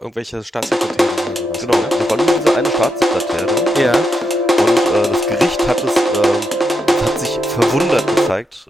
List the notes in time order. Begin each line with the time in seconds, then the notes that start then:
0.62 E4 F4 C5 D5, kick, closed hi-hat
0.72 snare
0.81 snare, closed hi-hat
0.90 kick
0.99 snare, closed hi-hat
1.09 snare
1.18 snare, closed hi-hat
1.27 kick
1.36 closed hi-hat
1.54 closed hi-hat
1.73 snare, closed hi-hat
1.82 kick
1.91 snare, closed hi-hat
2.00 snare
2.10 kick, closed hi-hat
2.19 snare
2.28 snare, closed hi-hat
2.37 kick
2.47 snare, closed hi-hat
2.65 snare, closed hi-hat
2.74 snare
2.83 kick, closed hi-hat
3.02 snare, closed hi-hat
3.11 snare
3.20 closed hi-hat
3.29 snare
3.39 kick, closed hi-hat
3.48 snare
3.57 kick, closed hi-hat
3.66 snare
3.76 snare, closed hi-hat
3.85 kick
3.94 snare, closed hi-hat
4.03 snare
4.12 snare, closed hi-hat
4.21 kick
4.31 closed hi-hat
4.49 snare, closed hi-hat
4.58 snare, closed hi-hat
4.67 snare, closed hi-hat
4.77 snare, closed hi-hat
4.86 snare, closed hi-hat
4.95 snare
5.04 kick, closed hi-hat
5.13 snare
5.23 closed hi-hat
5.32 kick
5.41 snare, closed hi-hat
5.59 snare, closed hi-hat
5.69 snare
5.78 kick, closed hi-hat
5.87 snare
5.96 snare, closed hi-hat
6.06 snare
6.15 closed hi-hat
6.24 snare, closed hi-hat
6.33 snare
6.42 closed hi-hat
6.51 D3 E4 G4 A4, kick, closed hi-hat
6.61 snare
6.70 snare, closed hi-hat
6.79 kick
6.88 snare, closed hi-hat
6.97 snare
7.07 snare, closed hi-hat
7.16 kick
7.25 closed hi-hat
7.43 closed hi-hat
7.62 snare, closed hi-hat
7.71 kick
7.80 snare, closed hi-hat
7.89 snare
7.99 kick, closed hi-hat
8.08 snare
8.17 snare, closed hi-hat
8.26 kick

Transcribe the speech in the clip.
irgendwelche Staatssekretäre oder sowas. Genau, Ne? das war nur dieser eine Staatssekretär da. Ja. Und äh, das Gericht hat es, ähm, es hat sich verwundert gezeigt,